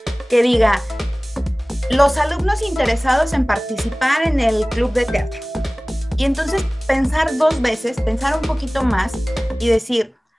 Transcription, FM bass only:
0.53 0.98 A1 medium
1.00 1.34 A1 medium
1.36 1.68 C2 medium
1.70 1.91 A1 loud
1.93 2.04 A1 loud
2.06 2.38 C2 medium
2.39 2.84 A1 loud
2.86 3.31 A1 medium
3.32 3.54 C2 medium
4.25 4.70 A1 loud
4.72 5.06 A1 loud
5.08 5.29 A1 loud
5.55 5.87 A1 loud
5.88 6.10 A1 loud
6.12 6.56 A1 loud
6.58 7.03 A1 loud
7.05 7.26 C2 medium
7.98 8.42 A1 medium
8.44 8.78 A1 medium
8.80 9.12 C2 loud
9.14 9.35 A1 loud
9.37 9.48 A1 medium
9.50 9.78 C2 loud

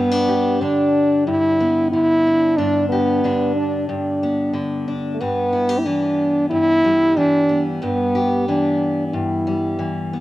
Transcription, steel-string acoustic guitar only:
0.00 1.27 G2 medium
0.00 1.60 G3 soft
0.00 0.11 B3 medium
0.11 0.61 D4 soft
0.28 2.92 G4 medium
0.61 1.92 D3 medium
0.61 2.25 D4 medium
1.27 2.58 G2 medium
1.60 4.23 B3 medium
1.93 3.23 D3 medium
2.27 2.54 D4 medium
2.58 3.88 G2 medium
2.58 3.23 D4 medium
2.92 5.52 G4 medium
3.24 4.52 D3 medium
3.24 4.87 D4 medium
3.89 5.20 G2 medium
4.23 5.21 B3 medium
4.53 5.19 D3 medium
4.88 5.16 D4 medium
5.21 6.50 G2 medium
5.21 5.86 B3 medium
5.53 5.69 E4 medium
5.69 7.82 G4 medium
5.86 7.15 E3 medium
5.86 7.48 B3 medium
6.51 7.78 G2 medium
6.84 9.46 G3 medium
7.17 7.78 E3 medium
7.49 7.81 B3 medium
7.82 9.12 G2 medium
7.82 8.47 B3 medium
8.15 10.20 G4 medium
8.48 9.78 E3 medium
8.48 10.12 B3 medium
9.13 10.20 G2 medium
9.47 10.20 G3 medium
9.79 10.20 E3 medium
10.13 10.20 B3 medium

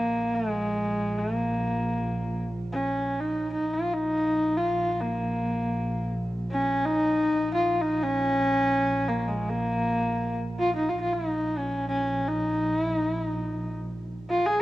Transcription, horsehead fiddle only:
0.00 0.36 A#3 medium
0.34 1.20 G#3 medium
1.18 2.42 A#3 medium
2.73 3.21 C#4 medium
3.20 3.52 D#4 medium
3.53 3.75 D#4 medium
3.73 3.95 F4 medium
3.93 4.59 D#4 medium
4.57 5.02 F4 medium
5.01 6.11 A#3 medium
6.51 6.87 C#4 medium
6.85 7.53 D#4 loud
7.54 7.83 F4 medium
7.81 8.04 D#4 medium
8.03 9.10 C#4 loud
9.08 9.29 A#3 medium
9.27 9.51 G#3 medium
9.49 10.38 A#3 medium
10.59 10.74 F4 medium
10.76 10.91 D#4 medium
10.89 10.99 F4 medium
11.01 11.14 F4 medium
11.13 11.60 D#4 medium
11.58 11.88 C#4 medium
11.88 12.29 C#4 medium
12.27 12.80 D#4 medium
12.80 12.94 E4 medium
12.94 13.10 D#4 medium
13.10 13.24 E4 medium
13.24 13.76 D#4 medium
14.30 14.47 F4 medium
14.46 14.61 G#4 medium

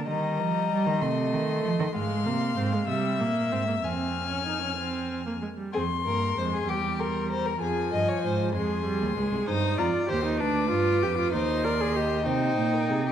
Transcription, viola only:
0.08 1.03 G3 medium
1.02 1.94 A3 medium
1.95 2.28 G#3 medium
2.26 2.58 A#3 medium
2.57 2.74 C4 medium
2.73 2.88 G#3 medium
2.88 3.21 G3 medium
3.20 3.54 A#3 medium
3.52 3.67 C4 medium
3.67 3.74 A#3 medium
3.83 4.30 C4 medium
4.31 4.46 C#4 soft
4.47 4.63 D#4 soft
4.63 4.78 C#4 soft
4.78 5.25 C4 medium
5.26 5.33 A#3 medium
5.42 5.48 G#3 soft
5.58 5.73 G3 soft
5.74 5.82 C4 medium
6.05 6.36 A#3 soft
6.37 6.67 G#3 medium
6.68 7.60 G3 medium
7.62 8.53 F3 medium
8.55 8.86 G#3 medium
8.86 9.17 G3 medium
9.17 9.49 G#3 medium
9.47 9.80 D#4 medium
9.78 10.08 F4 medium
10.09 10.24 G4 medium
10.25 10.42 D#4 medium
10.40 10.70 D4 medium
10.71 11.04 F4 medium
11.02 11.17 G4 medium
11.18 11.33 F4 medium
11.34 11.66 D#4 medium
11.64 11.82 A#4 medium
11.80 11.98 G#4 medium
11.96 12.26 G4 medium
12.27 13.12 D#4 medium

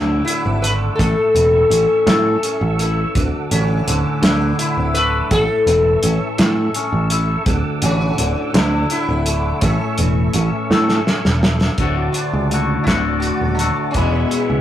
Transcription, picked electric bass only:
0.00 0.20 D2 medium
0.46 0.88 G#1 medium
0.99 1.14 A1 loud
1.35 1.64 E1 medium
1.70 1.85 A1 medium
2.07 2.35 A2 medium
2.61 3.04 A1 medium
3.15 3.30 D1 medium
3.51 3.80 A1 medium
3.88 4.02 D1 medium
4.22 4.51 D2 medium
4.77 5.20 D1 medium
5.31 5.45 A1 loud
5.66 5.95 E1 medium
6.04 6.18 A1 medium
6.39 6.68 A2 medium
6.92 7.35 A1 medium
7.46 7.61 D1 loud
7.82 8.11 A1 medium
8.18 8.33 D1 medium
8.54 8.83 D2 medium
9.08 9.51 D1 medium
9.62 9.77 A1 medium
9.99 10.27 E1 medium
10.34 10.49 A1 medium
10.71 10.99 A2 medium
11.25 11.68 E1 medium
11.78 12.07 D1 medium
12.33 12.76 C#2 medium
12.87 13.30 D1 medium
13.41 13.70 D#1 medium
13.95 14.24 E1 medium
14.50 14.61 C#2 medium

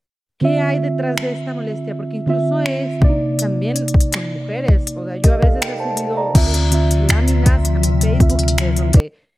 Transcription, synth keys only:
0.41 1.80 D3 medium
0.41 1.80 C4 medium
0.41 1.81 F4 medium
0.41 1.81 E5 medium
2.26 3.01 D3 medium
2.26 3.01 C4 medium
2.26 3.02 F4 medium
2.26 3.03 E5 medium
3.00 4.39 C3 medium
3.00 4.39 A#3 medium
3.00 3.09 D4 medium
3.00 4.41 D5 medium
3.09 4.43 D#4 medium
5.24 5.42 G4 soft
5.24 5.42 D#5 medium
5.43 5.60 A4 medium
5.43 5.60 F5 medium
5.61 5.79 A#4 medium
5.61 5.79 G5 medium
5.80 6.15 C5 medium
5.80 6.15 A5 medium
6.17 6.52 D5 soft
6.17 6.52 A#5 medium
6.34 6.69 D3 medium
6.34 6.69 C4 medium
6.34 6.70 F4 medium
6.34 6.71 E5 medium
6.70 8.09 D3 medium
6.70 8.10 C4 medium
6.70 8.10 F4 medium
6.70 8.11 E5 medium
8.19 8.93 D3 medium
8.19 8.94 C4 medium
8.19 8.95 F4 medium
8.19 8.95 E5 medium
8.93 9.00 C3 medium
8.93 9.00 A#3 medium
8.93 9.00 D#4 medium
8.93 9.00 D5 medium

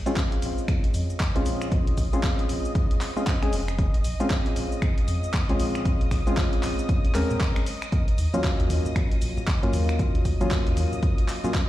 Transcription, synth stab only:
0.06 1.32 G#3 medium
0.06 1.32 C4 medium
0.06 1.32 C#4 medium
0.06 1.32 F4 loud
1.35 2.09 G#3 medium
1.35 2.09 C4 medium
1.35 2.09 C#4 medium
1.35 2.10 F4 loud
2.13 3.13 G#3 loud
2.13 3.13 C4 medium
2.13 3.13 C#4 medium
2.13 3.13 F4 loud
3.16 3.29 G#3 medium
3.16 3.29 C4 medium
3.16 3.29 C#4 medium
3.16 3.29 F4 medium
3.42 3.55 G#3 medium
3.42 3.55 C4 medium
3.42 3.55 C#4 medium
3.42 3.55 G#4 medium
4.20 5.46 G#3 medium
4.20 5.46 C4 medium
4.20 5.46 C#4 medium
4.20 5.46 F4 medium
5.49 6.23 G#3 medium
5.49 6.23 C4 medium
5.49 6.23 C#4 medium
5.49 6.23 F4 loud
6.27 7.13 G#3 medium
6.27 7.13 C4 medium
6.27 7.13 C#4 medium
6.27 7.13 F4 loud
7.15 7.65 G#3 medium
7.15 7.65 C4 medium
7.15 7.65 C#4 medium
7.15 7.65 A#4 loud
8.34 9.59 F#3 medium
8.34 9.59 A#3 medium
8.34 9.59 C#4 medium
8.34 9.60 F4 loud
9.63 10.37 F#3 loud
9.63 10.37 A#3 medium
9.63 10.37 C#4 medium
9.63 10.37 F4 loud
10.41 11.40 F#3 loud
10.41 11.40 A#3 medium
10.41 11.41 C#4 medium
10.41 11.41 F4 loud
11.44 11.57 F#3 medium
11.44 11.57 A#3 medium
11.44 11.57 C#4 medium
11.44 11.57 F4 medium

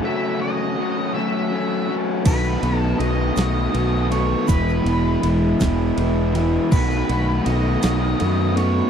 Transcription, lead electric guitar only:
0.05 0.41 E5 loud
0.41 1.14 D#5 loud
1.14 1.94 E5 medium
2.26 2.78 B4 medium
2.78 2.97 A4 medium
2.99 4.07 D#5 loud
4.11 4.46 C#5 medium
4.48 5.28 B4 medium
6.72 7.49 B4 medium
7.45 8.57 D#5 medium
8.57 8.90 C#5 medium

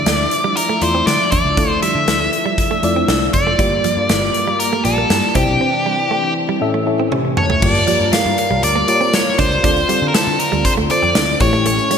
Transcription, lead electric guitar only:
0.00 0.61 D5 loud
0.57 0.83 A#4 medium
0.82 1.07 C5 medium
1.07 1.31 D5 medium
1.32 1.79 D5 medium
1.83 3.38 E5 loud
3.33 4.63 D5 loud
4.59 4.84 A#4 medium
4.85 5.35 A4 medium
5.36 6.32 G4 medium
7.38 7.63 C#5 medium
7.63 8.13 D5 loud
8.13 8.37 F5 loud
8.39 8.62 F5 medium
8.64 8.88 D5 loud
8.89 9.15 D5 medium
9.14 9.37 C#5 medium
9.39 10.08 C5 loud
10.08 10.14 A#4 medium
10.15 10.40 A4 medium
10.40 10.65 A#4 medium
10.66 10.72 C5 medium
10.91 11.41 D5 medium
11.41 11.65 C#5 loud
11.67 11.97 C#5 medium

